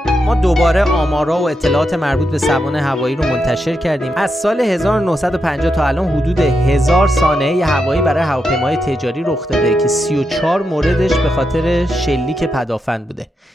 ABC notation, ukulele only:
X:1
M:4/4
L:1/8
Q:"Swing" 1/4=76
K:E
V:1 name="Ukulele"
[DFAB] [FB] [DFAB] [DFB] [DFAB] [DFB] [DFAB] [DFB] | [EGBe] [EGe] [EGBe] [EGe] [EGBe] [EGe] [EGBe] [EGe] | [K:B] [FABd] [FAd] [FABd] [FA] [FAB] [FAd] [FABd] [FAd] | [EGBd] [EGd] [EGBd] [EGd] [EGBd] [EGd] [EGBd] [EGd] |]